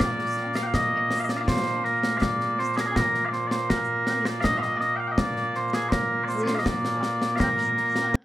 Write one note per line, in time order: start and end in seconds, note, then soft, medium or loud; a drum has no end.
0.00 8.15 A#2 medium
0.00 8.15 A#3 medium
0.00 0.55 D5 loud
0.00 concert bass drum medium
0.00 snare medium
0.19 snare soft
0.37 snare soft
0.55 0.63 F5 medium
0.55 snare medium
0.63 0.74 F5 medium
0.63 0.67 G5 medium
0.74 1.20 D#5 medium
0.74 concert bass drum medium
0.74 snare medium
1.11 snare medium
1.20 1.24 F5 medium
1.24 1.30 D#5 medium
1.29 1.37 D5 medium
1.29 snare medium
1.37 1.41 F5 medium
1.41 1.48 D5 medium
1.48 1.85 C5 loud
1.48 concert bass drum medium
1.48 snare medium
1.66 snare soft
1.85 2.17 A#4 medium
1.85 snare soft
2.03 snare medium
2.17 2.22 F5 medium
2.22 2.59 D5 medium
2.22 concert bass drum medium
2.22 snare medium
2.40 snare soft
2.59 2.77 C5 medium
2.59 snare soft
2.77 2.81 G#4 medium
2.77 snare medium
2.81 2.86 A#4 medium
2.86 2.96 G#4 medium
2.96 3.25 A#4 medium
2.96 concert bass drum medium
2.96 snare medium
3.14 snare soft
3.25 3.33 D5 medium
3.25 3.28 F5 medium
3.33 3.47 C5 medium
3.33 snare soft
3.47 3.51 D5 medium
3.51 3.70 C5 medium
3.51 snare medium
3.70 4.26 A#4 medium
3.70 concert bass drum soft
3.70 snare medium
4.07 snare medium
4.25 4.41 D5 medium
4.25 snare medium
4.41 4.58 D#5 loud
4.41 4.44 F5 loud
4.41 concert bass drum medium
4.41 snare medium
4.58 4.76 D#5 loud
4.58 4.62 F5 medium
4.62 snare soft
4.76 4.80 D5 medium
4.76 4.96 D#5 loud
4.81 snare soft
4.96 5.08 F5 medium
4.96 5.00 G5 medium
5.08 5.18 D#5 medium
5.08 5.12 G5 medium
5.18 5.56 D5 loud
5.18 concert bass drum medium
5.18 snare loud
5.36 snare soft
5.55 5.74 C5 medium
5.55 snare soft
5.73 5.89 G#4 medium
5.73 snare medium
5.89 6.24 A#4 medium
5.89 5.92 C5 medium
5.89 concert bass drum medium
5.89 snare loud
6.24 6.28 D5 medium
6.28 6.43 C5 medium
6.28 snare soft
6.43 6.55 C5 medium
6.43 6.47 D5 medium
6.47 snare medium
6.55 6.65 D#5 medium
6.55 6.59 F5 medium
6.65 7.36 D5 medium
6.65 concert bass drum medium
6.65 snare loud
6.85 snare medium
7.03 snare medium
7.22 snare medium
7.36 8.15 A#4 medium
7.36 7.39 F5 medium
7.40 concert bass drum medium
7.40 snare loud
7.58 snare soft
7.77 snare soft
7.96 snare medium